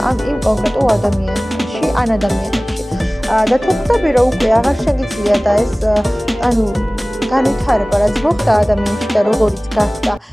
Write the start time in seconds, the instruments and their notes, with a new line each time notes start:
Already playing: fm bass E1, ambient pad G3 A3 D4 F#5, analog synth pad A4 D5, harp B4 E5, impact
0.00 analog synth pad F#5
0.10 kick, cabasa
0.19 grand piano D4 E4 F#4 G4 A4, harp B4, closed hi-hat, cabasa
0.42 kick, open hi-hat, cabasa
0.57 fm bass E1, harp B4, closed hi-hat, cabasa
0.66 snare, cabasa
0.81 fm bass E1, kick, closed hi-hat
0.89 fm bass A2, ambient pad B3 C4 G4, grand piano G4 A4 B4 C5 D5, snare, open hi-hat, cabasa
1.04 fm bass E2, cabasa
1.12 kick, closed hi-hat, cabasa
1.28 harp B4
1.36 snare, open hi-hat, cabasa
1.51 snare, closed hi-hat, cabasa
1.60 snare, cabasa
1.74 grand piano G4 A4 B4 C5 E5, analog synth pad G5
1.83 fm bass A1, grand piano G4 A4 B4 C5 D5, open hi-hat, cabasa
1.98 kick, cabasa
2.06 closed hi-hat, cabasa
2.21 snare
2.30 fm bass A1, grand piano G4 A4 B4 C5 E5, harp A4, kick, open hi-hat, cabasa
2.45 closed hi-hat, cabasa
2.53 snare, cabasa
2.68 kick, snare, closed hi-hat
2.76 ambient pad E4 F4, analog synth pad G4, open hi-hat, cabasa
2.91 fm bass D1, cabasa
3.00 fm bass D1, harp D5, kick, closed hi-hat, cabasa
3.05 analog synth pad E5
3.23 harp D5, snare, open hi-hat, cabasa
3.37 analog synth pad C5, closed hi-hat, cabasa
3.47 snare, cabasa
3.62 grand piano C4 D4 E4 F4 G4, harp D5
3.70 fm bass D1, grand piano C4 D4 E4 F4 G4, open hi-hat, cabasa
3.85 kick, cabasa
3.94 grand piano C4 D4 E4 F4 G4, harp D5, closed hi-hat, cabasa
4.17 kick, open hi-hat, cabasa
4.32 fm bass D1, harp D5, closed hi-hat, cabasa
4.40 snare, cabasa
4.55 fm bass D1, kick, closed hi-hat
4.64 fm bass D2, grand piano C4 D4 E4 F4 G4, snare, open hi-hat, cabasa
4.79 fm bass G1, cabasa
4.87 ambient pad A#3 A4, kick, closed hi-hat, cabasa
5.02 harp D5
5.11 snare, open hi-hat, cabasa
5.26 snare, closed hi-hat, cabasa
5.34 snare, cabasa
5.49 grand piano F4 G4 A4 A#4 D5
5.58 fm bass G1, grand piano F4 G4 A4 A#4 C5, open hi-hat, cabasa
5.73 analog synth pad F5, kick, cabasa
5.81 closed hi-hat, cabasa
5.96 snare
6.05 fm bass G1, grand piano F4 G4 A4 A#4 D5, harp A#4, kick, open hi-hat, cabasa
6.20 closed hi-hat, cabasa
6.28 snare, cabasa
6.43 fm bass D2, kick, snare, closed hi-hat
6.51 fm bass G1, open hi-hat, cabasa
6.67 cabasa
6.75 fm bass E1, ambient pad A3 D4 G4 F#5, analog synth pad A4, harp B4, kick, closed hi-hat, cabasa
6.98 harp B4, snare, open hi-hat, cabasa
7.13 analog synth pad F#5, closed hi-hat, cabasa
7.22 snare, cabasa
7.37 grand piano D4 E4 F#4 G4 A4, harp B4, analog synth pad D5
7.45 fm bass E1, grand piano D4 E4 F#4 G4 A4, open hi-hat, cabasa
7.60 kick, cabasa
7.69 grand piano D4 E4 F#4 G4 A4, harp B4, closed hi-hat, cabasa
7.92 kick, open hi-hat, cabasa
8.07 fm bass E1, harp B4, closed hi-hat, cabasa
8.16 snare, cabasa
8.31 fm bass E1, kick, closed hi-hat
8.39 fm bass A2, ambient pad B3 C4 G4, grand piano G4 A4 B4 C5 D5, snare, open hi-hat, cabasa
8.54 fm bass E2, analog synth pad G5, cabasa
8.63 kick, closed hi-hat, cabasa
8.77 harp B4
8.86 snare, open hi-hat, cabasa
9.01 snare, closed hi-hat, cabasa
9.10 snare, cabasa
9.25 grand piano G4 A4 B4 C5 E5
9.33 fm bass A1, grand piano G4 A4 B4 C5 D5, open hi-hat, cabasa
9.48 kick, cabasa
9.57 closed hi-hat, cabasa
9.71 snare
9.79 fm bass A1, grand piano G4 A4 B4 C5 E5, harp A4, kick, open hi-hat, cabasa
9.95 closed hi-hat, cabasa
10.03 snare, cabasa